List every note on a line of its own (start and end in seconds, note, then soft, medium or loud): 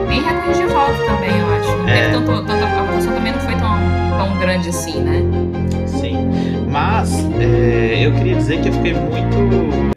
0.06 0.15 C#2 medium
0.06 0.15 C#3 medium
0.06 0.67 F4 loud
0.06 0.66 F4 medium
0.06 0.68 C#5 medium
0.06 0.26 C#5 medium
0.06 0.66 F5 medium
0.06 0.68 F5 medium
0.27 0.35 C#2 medium
0.27 0.35 C#3 medium
0.27 0.37 F4 medium
0.46 0.55 C#2 medium
0.46 0.54 C#3 medium
0.46 0.56 C#3 medium
0.46 0.54 G#3 medium
0.46 0.57 G#4 medium
0.46 0.54 C#5 medium
0.66 0.74 C#2 medium
0.66 0.76 C#3 loud
0.66 1.27 A#4 loud
0.66 1.26 A#4 loud
0.66 0.86 C#5 medium
0.66 0.87 F5 medium
0.66 1.27 A#5 loud
0.66 1.26 A#5 loud
0.87 0.95 C#2 medium
0.87 0.96 C#3 medium
0.87 0.97 F4 medium
0.87 1.06 D#5 medium
1.06 1.15 C#2 medium
1.06 1.14 C#3 medium
1.06 1.16 C#3 medium
1.06 1.14 G#3 medium
1.06 1.17 G#4 medium
1.06 1.15 C#5 medium
1.06 1.14 C#5 medium
1.27 1.35 G#1 loud
1.27 1.35 G#2 loud
1.27 1.86 G#4 medium
1.27 1.87 G#4 loud
1.27 1.36 C5 loud
1.27 1.47 C5 medium
1.27 1.86 G#5 loud
1.27 1.86 G#5 medium
1.46 1.55 G#1 medium
1.46 1.56 G#2 medium
1.46 1.56 D#4 medium
1.46 1.67 D#5 medium
1.66 1.74 G#1 medium
1.66 1.75 G#2 medium
1.66 1.74 D#3 medium
1.66 1.73 G#3 medium
1.66 1.76 G#4 medium
1.66 1.74 C5 medium
1.66 1.88 C#5 medium
1.86 1.94 G#1 medium
1.86 1.94 G#2 loud
1.86 2.26 D#4 medium
1.86 2.27 D#4 medium
1.86 2.26 C5 medium
1.86 2.06 C5 medium
1.86 2.26 D#5 medium
2.06 2.14 G#1 medium
2.06 2.15 G#2 medium
2.10 2.17 D#4 medium
2.26 2.35 G#1 medium
2.26 2.34 G#2 medium
2.26 2.33 D#3 medium
2.26 2.33 G#3 medium
2.26 2.36 G#4 medium
2.26 2.34 C5 medium
2.45 4.68 F1 medium
2.45 4.68 F2 medium
2.45 2.66 G#4 loud
2.45 3.07 C5 medium
2.45 3.04 G5 medium
2.45 2.66 G#5 loud
2.50 2.67 G#5 loud
2.67 2.87 G4 medium
2.67 2.88 G4 loud
2.67 2.76 G5 medium
2.67 2.78 G5 medium
2.87 2.95 F3 medium
2.87 2.95 G3 medium
2.87 3.08 F4 medium
2.87 3.07 F4 loud
2.87 2.94 C5 medium
2.87 2.97 F5 medium
2.87 3.08 F5 medium
3.05 3.28 C4 medium
3.05 3.28 C4 loud
3.05 3.68 A#4 medium
3.05 3.28 C5 medium
3.05 3.69 G5 medium
3.26 3.48 C#4 medium
3.26 3.49 C#4 medium
3.26 3.49 C#5 medium
3.48 3.56 F3 medium
3.48 3.56 G3 medium
3.48 3.69 C4 medium
3.48 3.61 C4 medium
3.48 3.56 C5 medium
3.48 3.70 C5 medium
3.69 4.31 F4 medium
3.69 4.11 F4 medium
3.69 4.60 G#4 medium
3.69 4.30 F5 medium
3.69 4.31 F5 medium
3.69 4.28 G#5 medium
4.10 4.18 D#3 medium
4.10 4.18 G#3 medium
4.10 4.21 A#3 medium
4.10 4.18 C5 medium
4.30 4.73 C4 medium
4.30 4.50 C6 medium
4.53 4.73 A#5 medium
4.72 4.80 D#3 medium
4.72 4.80 G#3 medium
4.72 4.93 E4 medium
4.72 4.80 C5 medium
4.72 4.94 G#5 medium
4.93 5.46 F1 medium
4.93 5.46 F2 medium
4.93 5.31 F4 medium
4.93 5.01 G#4 medium
4.93 5.01 C5 medium
4.93 5.01 G5 medium
5.13 5.21 G#4 medium
5.13 5.21 C5 medium
5.13 5.22 G5 medium
5.32 5.41 F4 loud
5.32 5.41 G#4 medium
5.32 5.42 C5 medium
5.32 5.41 G5 medium
5.52 6.06 F1 medium
5.52 6.06 F2 medium
5.52 5.92 C4 medium
5.52 5.60 G#4 medium
5.52 5.61 C5 medium
5.52 5.62 G5 medium
5.72 5.81 G#4 medium
5.72 5.81 C5 medium
5.72 5.80 G5 medium
5.92 6.13 C#4 loud
5.92 6.00 G#4 medium
5.92 6.00 C5 medium
5.92 6.02 G5 medium
6.10 6.66 F1 medium
6.10 6.65 F2 medium
6.10 6.51 C4 loud
6.10 6.21 G#4 medium
6.10 6.20 C5 medium
6.10 6.21 G5 medium
6.33 6.41 G#4 medium
6.33 6.41 C5 medium
6.33 6.43 G5 medium
6.52 6.72 A#3 medium
6.52 6.61 G#4 medium
6.52 6.61 C5 medium
6.52 6.62 G5 medium
6.70 7.25 F1 medium
6.70 7.25 F2 medium
6.70 7.11 C4 medium
6.70 6.80 G#4 medium
6.70 6.81 C5 medium
6.70 6.80 G5 medium
6.91 7.00 G#4 medium
6.91 7.01 C5 medium
6.91 6.99 G5 medium
7.12 7.32 D#4 loud
7.12 7.20 G#4 medium
7.12 7.21 C5 medium
7.12 7.20 G5 medium
7.31 7.85 A#1 medium
7.31 7.85 A#2 medium
7.31 7.70 F4 loud
7.31 7.40 A#4 medium
7.31 7.41 C#5 medium
7.31 7.39 F5 medium
7.51 7.59 A#4 medium
7.51 7.61 C#5 medium
7.51 7.61 F5 medium
7.71 7.80 F4 loud
7.71 7.80 A#4 medium
7.71 7.80 C#5 medium
7.71 7.81 F5 medium
7.91 8.44 A#1 medium
7.91 8.44 A#2 medium
7.91 8.31 C#4 loud
7.91 7.99 A#4 medium
7.91 8.01 C#5 medium
7.91 8.01 F5 medium
8.11 8.19 A#4 medium
8.11 8.22 C#5 medium
8.11 8.21 F5 medium
8.32 8.41 D#4 loud
8.32 8.40 A#4 medium
8.32 8.41 C#5 medium
8.32 8.42 F5 medium
8.51 9.04 A#1 medium
8.51 9.04 A#2 medium
8.51 8.90 C#4 loud
8.51 8.60 A#4 medium
8.51 8.61 C#5 medium
8.51 8.61 F5 medium
8.72 8.80 A#4 medium
8.72 8.80 C#5 medium
8.72 8.80 F5 medium
8.90 9.10 C4 loud
8.90 8.99 A#4 medium
8.90 9.01 C#5 medium
8.90 9.00 F5 medium
9.11 9.63 A#1 medium
9.11 9.64 A#1 medium
9.11 9.63 A#2 medium
9.11 9.30 A#3 loud
9.11 9.19 A#4 medium
9.11 9.20 C#5 medium
9.11 9.21 F5 medium
9.32 9.39 A#4 medium
9.32 9.39 C#5 medium
9.32 9.40 F5 medium
9.50 9.59 G4 loud
9.50 9.59 A#4 medium
9.50 9.59 C#5 medium
9.50 9.60 F5 medium
9.70 9.93 C#2 loud
9.70 9.93 C#3 loud
9.70 9.93 F4 loud
9.70 9.78 G#4 medium
9.70 9.79 C#5 medium
9.70 9.80 F5 medium
9.89 9.93 G#4 medium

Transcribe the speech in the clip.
Nem recorde de voto também, eu acho. Não É. teve tanto, tanta. A votação também não foi tão, tão grande assim, né? Sim. Mas é, eu queria dizer que eu fiquei muito.